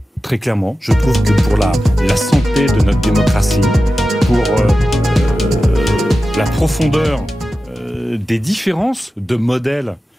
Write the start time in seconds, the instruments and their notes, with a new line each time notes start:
0.91 synth drone G#2 D#3, synth arpeggio sound D#4 D#5, ambient pad F#4, analog synth lead A#4, kick, shaker
1.03 synth arpeggio sound B3 B4, mid tom, shaker
1.14 analog synth bass G#1, synth arpeggio sound A#3 A#4, open hi-hat
1.26 synth arpeggio sound G#3 G#4, analog synth lead A#4, shaker
1.38 synth arpeggio sound D#4 D#5, ambient pad B4, kick, snare, shaker
1.50 analog synth bass G#1, synth arpeggio sound B3 B4, mid tom, shaker
1.62 synth arpeggio sound D#4 D#5, open hi-hat
1.74 synth arpeggio sound B3 B4, mid tom, shaker
1.85 analog synth bass G#1, synth arpeggio sound A#3 A#4, kick, shaker
1.97 synth arpeggio sound G#3 G#4, analog synth lead B4, shaker
2.04 ambient pad D#5
2.09 analog synth bass F#1, synth arpeggio sound D#4 D#5, open hi-hat
2.21 synth arpeggio sound B3 B4, shaker
2.33 analog synth bass G#1, synth arpeggio sound D#4 D#5, kick, snare, shaker
2.44 synth arpeggio sound B3 B4, analog synth lead A#4, shaker
2.56 synth arpeggio sound A#3 A#4, open hi-hat
2.68 analog synth bass G#1, synth arpeggio sound G#3 G#4, shaker
2.80 synth arpeggio sound D#4 D#5, kick, shaker
2.92 synth arpeggio sound B3 B4, mid tom, shaker
3.03 analog synth bass G#1, synth arpeggio sound D#4 D#5, open hi-hat
3.15 synth arpeggio sound B3 B4, analog synth lead D#5, shaker
3.27 synth arpeggio sound A#3 A#4, kick, snare, shaker
3.39 analog synth bass G#1, synth arpeggio sound G#3 G#4, shaker
3.51 synth arpeggio sound D#4 D#5, open hi-hat
3.62 synth arpeggio sound B3 B4, analog synth lead A#4, mid tom, shaker
3.74 analog synth bass G#1, synth arpeggio sound D#4 D#5, kick, shaker
3.86 synth arpeggio sound B3 B4, shaker
3.98 analog synth bass F#1, synth arpeggio sound A#3 A#4, analog synth lead A#4, open hi-hat
4.10 synth arpeggio sound G#3 G#4, shaker
4.22 analog synth bass G#1, synth arpeggio sound D#4 D#5, kick, snare, shaker
4.33 synth arpeggio sound B3 B4, analog synth lead A#4, snare, shaker
4.45 synth arpeggio sound D#4 D#5, open hi-hat
4.57 analog synth bass A#1, synth arpeggio sound B3 B4, shaker
4.69 synth arpeggio sound G#3 G#4, analog synth pad G#3 C#4 F4 A#4, analog synth lead G#4, ambient pad G#4, kick, shaker
4.81 synth arpeggio sound F3 F4, mid tom, shaker
4.92 analog synth bass A#1, synth arpeggio sound C#4 C#5, open hi-hat
5.04 synth arpeggio sound A#3 A#4, analog synth lead G#4, ambient pad C#5, shaker
5.16 synth arpeggio sound C#4 C#5, kick, snare, shaker
5.28 analog synth bass A#1, synth arpeggio sound A#3 A#4, mid tom, shaker
5.40 synth arpeggio sound G#3 G#4, open hi-hat
5.52 synth arpeggio sound F3 F4, mid tom, shaker
5.58 ambient pad F5
5.63 analog synth bass A#1, synth arpeggio sound C#4 C#5, kick, shaker
5.75 synth arpeggio sound A#3 A#4, analog synth lead A#4, shaker
5.87 analog synth bass G#1, synth arpeggio sound C#4 C#5, open hi-hat
5.99 synth arpeggio sound A#3 A#4, shaker
6.11 analog synth bass A#1, synth arpeggio sound G#3 G#4, kick, snare, shaker
6.22 synth arpeggio sound F3 F4, analog synth lead G#4, shaker
6.34 synth arpeggio sound C#4 C#5, open hi-hat
6.46 analog synth bass A#1, synth arpeggio sound A#3 A#4, shaker
6.58 synth arpeggio sound C#4 C#5, analog synth pad G#4, kick, shaker
6.70 synth arpeggio sound A#3 A#4, mid tom, shaker
6.81 analog synth bass A#1, synth arpeggio sound G#3 G#4, open hi-hat
6.93 synth arpeggio sound F3 F4, analog synth lead C#5, shaker
7.05 synth arpeggio sound C#4 C#5, kick, snare, shaker
7.17 analog synth bass A#1, synth arpeggio sound A#3 A#4, shaker
7.29 synth arpeggio sound C#4 C#5, open hi-hat
7.41 synth arpeggio sound A#3 A#4, analog synth lead G#4, mid tom, shaker
7.52 analog synth bass A#2, synth arpeggio sound G#3 G#4, kick, shaker
7.64 synth arpeggio sound F3 F4, shaker
7.76 analog synth bass G#1, synth arpeggio sound C#4 C#5, analog synth lead F4, open hi-hat
7.88 synth arpeggio sound A#3 A#4, shaker
7.99 analog synth bass A#1, synth arpeggio sound C#4 C#5, kick, snare, shaker
8.11 synth arpeggio sound A#3 A#4, analog synth lead F4, snare, shaker
8.23 synth arpeggio sound G#3 G#4, open hi-hat
8.35 analog synth bass A#2, synth arpeggio sound F3 F4, shaker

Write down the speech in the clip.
très clairement. Je trouve que pour la, la santé de notre démocratie, pour euh, euh, la profondeur euh, des différences de modèles